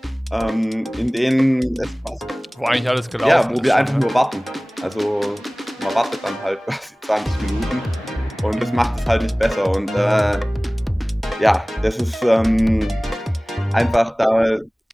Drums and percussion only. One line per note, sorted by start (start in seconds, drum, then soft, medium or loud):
0.04 snare soft
0.27 open hi-hat loud
0.40 closed hi-hat medium
0.49 cross-stick loud
0.49 snare soft
0.63 closed hi-hat soft
0.72 open hi-hat medium
0.86 closed hi-hat medium
0.94 snare soft
1.08 closed hi-hat soft
1.17 open hi-hat loud
1.31 closed hi-hat medium
1.39 cross-stick loud
1.39 snare medium
1.62 open hi-hat medium
1.76 closed hi-hat medium
1.84 snare medium
2.07 open hi-hat loud
2.21 closed hi-hat medium
2.30 cross-stick loud
2.30 snare medium
2.44 closed hi-hat soft
2.52 open hi-hat medium
2.66 closed hi-hat medium
2.75 snare medium
2.89 closed hi-hat soft
2.97 open hi-hat loud
3.11 closed hi-hat medium
3.20 cross-stick loud
3.20 snare medium
3.42 cross-stick medium
3.42 open hi-hat medium
3.56 closed hi-hat medium
3.65 snare medium
3.87 snare medium
3.87 open hi-hat loud
4.01 closed hi-hat medium
4.10 snare medium
4.24 closed hi-hat soft
4.33 snare medium
4.33 open hi-hat medium
4.47 closed hi-hat medium
4.55 snare medium
4.69 closed hi-hat soft
4.78 snare medium
4.78 open hi-hat loud
4.92 closed hi-hat medium
5.00 snare medium
5.23 snare medium
5.23 open hi-hat medium
5.37 closed hi-hat medium
5.45 snare medium
5.59 snare medium
5.68 snare medium
5.68 open hi-hat loud
5.82 snare medium
5.82 closed hi-hat medium
5.91 snare loud
6.04 snare medium
6.04 closed hi-hat soft
6.13 snare loud
6.13 open hi-hat medium
6.27 snare medium
6.27 closed hi-hat medium
7.03 snare medium
7.17 snare medium
7.26 kick loud
7.40 snare medium
7.48 open hi-hat loud
7.62 closed hi-hat medium
7.71 cross-stick loud
7.85 kick loud
7.94 open hi-hat loud
8.07 closed hi-hat medium
8.30 closed hi-hat soft
8.39 kick loud
8.39 open hi-hat loud
8.53 closed hi-hat medium
8.61 cross-stick loud
8.75 kick medium
8.84 snare medium
8.84 open hi-hat loud
8.98 closed hi-hat medium
9.06 kick loud
9.20 snare medium
9.29 open hi-hat loud
9.43 closed hi-hat medium
9.51 cross-stick loud
9.65 kick loud
9.65 closed hi-hat soft
9.74 open hi-hat medium
9.88 closed hi-hat medium
10.10 closed hi-hat soft
10.19 kick loud
10.19 open hi-hat loud
10.33 closed hi-hat medium
10.42 cross-stick loud
10.56 kick medium
10.64 snare medium
10.64 open hi-hat medium
10.78 closed hi-hat medium
10.87 kick loud
11.01 snare medium
11.09 open hi-hat loud
11.23 closed hi-hat medium
11.32 cross-stick loud
11.46 kick loud
11.54 open hi-hat medium
11.68 closed hi-hat medium
11.91 closed hi-hat soft
11.99 kick loud
11.99 open hi-hat loud
12.13 closed hi-hat medium
12.22 cross-stick loud
12.36 kick medium
12.45 snare medium
12.45 open hi-hat medium
12.59 closed hi-hat medium
12.67 kick loud
12.81 snare soft
12.90 open hi-hat loud
13.04 closed hi-hat medium
13.12 cross-stick loud
13.26 kick loud
13.26 closed hi-hat soft
13.35 open hi-hat medium
13.49 closed hi-hat medium
13.71 closed hi-hat soft
13.80 kick loud
13.80 open hi-hat loud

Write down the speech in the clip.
ähm, in denen es quasi... Wo eigentlich alles gelaufen ist. Ja, wo wir schon, einfach ne? nur warten. Also man wartet dann halt quasi 20 Minuten und mhm. das macht es halt nicht besser. Und äh, ja, das ist ähm, einfach da